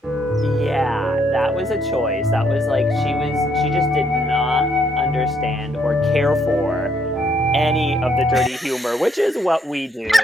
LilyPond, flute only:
\new Staff \with { instrumentName = "Flute" } { \time 6/8 \key d \major \tempo 4. = 43 b'4 cis''8 e''4 d''8 | fis''2. | d''4 e''8 g''4 fis''8 | }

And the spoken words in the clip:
Yeah, that was a choice. That was like she was she just did not understand or care for any of the dirty humor, which is what we do.